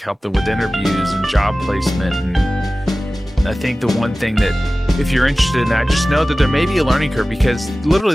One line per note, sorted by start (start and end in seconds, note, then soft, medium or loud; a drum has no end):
0.34 1.25 F1 medium
0.34 0.59 F3 medium
0.34 0.59 C4 medium
0.34 0.58 F4 medium
0.34 0.57 A4 medium
0.34 0.73 G5 medium
0.34 kick loud
0.34 snare soft
0.59 0.83 C4 soft
0.59 0.84 F4 soft
0.59 0.84 A4 soft
0.59 snare soft
0.74 0.79 F5 medium
0.84 1.10 F3 medium
0.84 1.09 C4 medium
0.84 1.08 F4 medium
0.84 1.07 A4 medium
0.84 1.24 E5 medium
0.84 snare medium
0.84 hi-hat pedal medium
1.08 1.34 C4 soft
1.08 1.34 F4 soft
1.08 1.34 A4 soft
1.08 snare soft
1.23 1.29 D5 medium
1.23 snare soft
1.34 2.26 C2 medium
1.34 1.60 F3 medium
1.34 1.60 C4 medium
1.34 1.59 F4 medium
1.34 1.58 A4 medium
1.34 1.87 C5 medium
1.34 kick loud
1.34 snare soft
1.59 1.84 C4 soft
1.59 1.84 F4 soft
1.59 1.84 A4 soft
1.59 snare soft
1.85 2.11 F3 medium
1.85 2.11 C4 medium
1.85 2.10 F4 medium
1.85 2.09 A4 medium
1.85 snare medium
1.85 hi-hat pedal medium
2.10 2.35 C4 soft
2.10 2.36 F4 soft
2.10 2.36 A4 medium
2.10 2.18 F5 medium
2.10 snare soft
2.35 3.27 G1 medium
2.35 2.61 G2 medium
2.35 2.61 D3 medium
2.35 2.61 G3 medium
2.35 2.61 B3 medium
2.35 2.60 D4 medium
2.35 2.59 B4 medium
2.35 2.83 G5 medium
2.35 kick medium
2.35 snare soft
2.60 2.86 G3 soft
2.60 2.86 B3 soft
2.60 2.86 D4 soft
2.60 2.86 B4 soft
2.60 snare soft
2.86 3.12 G2 medium
2.86 3.12 D3 medium
2.86 3.12 G3 medium
2.86 3.11 B3 medium
2.86 3.11 D4 medium
2.86 3.10 B4 medium
2.86 snare loud
2.86 hi-hat pedal medium
3.12 3.35 G3 soft
3.12 3.36 B3 soft
3.12 3.36 D4 soft
3.12 3.37 B4 soft
3.12 snare soft
3.26 snare soft
3.37 4.28 D2 medium
3.37 3.62 G3 medium
3.37 3.62 B3 medium
3.37 3.62 D4 medium
3.37 3.61 B4 medium
3.37 kick medium
3.37 snare soft
3.62 3.87 G3 soft
3.62 3.87 B3 medium
3.62 3.87 D4 soft
3.62 3.87 B4 medium
3.62 snare soft
3.87 4.12 G2 medium
3.87 4.13 D3 medium
3.87 4.13 G3 medium
3.87 4.13 B3 medium
3.87 4.13 D4 medium
3.87 4.12 B4 medium
3.87 snare medium
3.87 hi-hat pedal medium
4.13 4.38 G3 soft
4.13 4.38 B3 soft
4.13 4.39 D4 soft
4.13 4.38 B4 soft
4.13 snare soft
4.37 5.29 F1 medium
4.37 4.63 F3 medium
4.37 4.64 C4 medium
4.37 4.64 F4 medium
4.37 4.62 A4 medium
4.37 5.42 F5 medium
4.37 kick medium
4.37 snare soft
4.37 crash medium
4.64 4.87 C4 soft
4.64 4.88 F4 soft
4.64 4.88 A4 soft
4.64 snare soft
4.88 5.13 F3 medium
4.88 5.14 C4 medium
4.88 5.13 F4 medium
4.88 5.12 A4 medium
4.88 kick medium
4.88 snare loud
4.88 hi-hat pedal medium
5.13 5.39 C4 soft
5.13 5.39 F4 soft
5.13 5.39 A4 soft
5.13 snare soft
5.27 snare soft
5.38 6.29 C2 medium
5.38 5.64 F3 medium
5.38 5.65 C4 medium
5.38 5.65 F4 medium
5.38 5.63 A4 medium
5.38 5.85 C5 medium
5.38 kick loud
5.38 snare soft
5.65 5.88 C4 soft
5.65 5.89 F4 soft
5.65 5.89 A4 soft
5.65 snare soft
5.88 6.14 F3 medium
5.88 6.15 C4 medium
5.88 6.14 F4 medium
5.88 6.13 A4 medium
5.88 6.37 D5 medium
5.88 kick medium
5.88 snare loud
5.88 hi-hat pedal medium
6.14 6.40 C4 soft
6.14 6.40 F4 soft
6.14 6.40 A4 soft
6.14 snare soft
6.38 7.30 G1 medium
6.38 6.65 G2 medium
6.38 6.65 D3 medium
6.38 6.65 G3 medium
6.38 6.65 B3 medium
6.38 6.64 D4 medium
6.38 6.63 G4 medium
6.38 8.01 D5 medium
6.38 kick loud
6.38 snare soft
6.65 6.89 G3 soft
6.65 6.89 B3 soft
6.65 6.89 D4 soft
6.65 6.89 G4 medium
6.65 snare soft
6.89 7.15 G2 medium
6.89 7.15 D3 medium
6.89 7.15 G3 medium
6.89 7.15 B3 medium
6.89 7.15 D4 medium
6.89 7.14 G4 medium
6.89 kick medium
6.89 snare medium
6.89 hi-hat pedal medium
7.15 7.40 G3 soft
7.15 7.41 B3 soft
7.15 7.41 D4 medium
7.15 7.40 G4 medium
7.15 snare soft
7.40 8.01 D2 medium
7.40 7.66 G3 medium
7.40 7.66 B3 medium
7.40 7.66 D4 medium
7.40 7.65 G4 medium
7.40 kick loud
7.40 snare soft
7.66 7.91 G3 soft
7.66 7.91 B3 medium
7.66 7.91 D4 medium
7.66 7.91 G4 medium
7.66 snare soft
7.91 8.01 G2 medium
7.91 8.01 D3 medium
7.91 8.01 G3 medium
7.91 8.01 B3 medium
7.91 8.01 D4 medium
7.91 8.01 G4 loud
7.91 kick medium
7.91 snare loud
7.91 hi-hat pedal medium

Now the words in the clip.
help them with interviews and job placement. And I think the one thing that if you're interested in that, just know that there may be a learning curve because literally